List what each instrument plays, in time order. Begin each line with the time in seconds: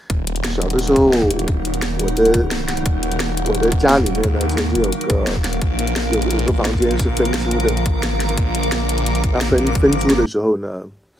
0.10 detuned saw bass D#1, synth drone D#3 F#3 A#3 F#4, ambient pad D#4, kick, closed hi-hat
0.24 ambient pad A#4, closed hi-hat
0.36 closed hi-hat
0.44 snare, closed hi-hat
0.62 closed hi-hat
0.70 closed hi-hat
0.79 closed hi-hat
0.87 closed hi-hat
0.95 ambient pad F#5, kick, closed hi-hat
1.13 snare, closed hi-hat
1.22 kick
1.31 closed hi-hat
1.39 closed hi-hat
1.48 detuned saw bass D#1, kick, closed hi-hat
1.65 closed hi-hat
1.74 closed hi-hat
1.82 snare, closed hi-hat
1.99 closed hi-hat
2.08 closed hi-hat
2.17 closed hi-hat
2.25 closed hi-hat
2.34 kick, closed hi-hat
2.51 snare, closed hi-hat
2.68 snare, closed hi-hat
2.77 closed hi-hat
2.86 detuned saw bass D#1, kick, closed hi-hat
3.03 closed hi-hat
3.12 closed hi-hat
3.20 snare, closed hi-hat
3.37 closed hi-hat
3.46 closed hi-hat
3.53 ambient pad F5, closed hi-hat
3.63 closed hi-hat
3.72 kick, closed hi-hat
3.89 snare, closed hi-hat
3.98 kick
4.06 closed hi-hat
4.15 closed hi-hat
4.24 detuned saw bass D#2, kick, closed hi-hat
4.41 closed hi-hat
4.49 closed hi-hat
4.58 snare, closed hi-hat
4.75 detuned saw bass F#1, closed hi-hat
4.84 closed hi-hat
4.92 closed hi-hat
5.01 closed hi-hat
5.10 detuned saw bass A#1, kick, closed hi-hat
5.27 detuned saw bass D#1, snare, closed hi-hat
5.36 kick
5.44 snare, closed hi-hat
5.53 closed hi-hat
5.61 detuned saw bass A#1, synth drone D3 F3 F4, kick, closed hi-hat
5.79 ambient pad A#5, closed hi-hat
5.87 closed hi-hat
5.96 snare, closed hi-hat
6.13 closed hi-hat
6.22 closed hi-hat
6.31 closed hi-hat
6.39 closed hi-hat
6.48 kick, closed hi-hat
6.65 snare, closed hi-hat
6.74 kick
6.82 ambient pad D6, closed hi-hat
6.91 closed hi-hat
6.99 detuned saw bass A#1, kick, closed hi-hat
7.17 closed hi-hat
7.25 closed hi-hat
7.34 snare, closed hi-hat
7.51 closed hi-hat
7.60 closed hi-hat
7.69 closed hi-hat
7.77 closed hi-hat
7.86 kick, closed hi-hat
7.95 detuned saw bass A1
8.03 snare, closed hi-hat
8.20 detuned saw bass G#1, snare, closed hi-hat
8.29 closed hi-hat
8.37 detuned saw bass A#1, kick, closed hi-hat
8.55 closed hi-hat
8.63 closed hi-hat
8.72 snare, closed hi-hat
8.89 closed hi-hat
8.98 closed hi-hat
9.06 closed hi-hat
9.15 closed hi-hat
9.24 kick, closed hi-hat
9.41 snare, closed hi-hat
9.49 kick
9.58 closed hi-hat
9.67 closed hi-hat
9.75 detuned saw bass G#1, kick, closed hi-hat
9.93 closed hi-hat
10.01 closed hi-hat
10.10 snare, closed hi-hat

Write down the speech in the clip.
小的时候，我的我的家里面呢，曾经有个有个有个房间是分租的。那分分租的时候呢，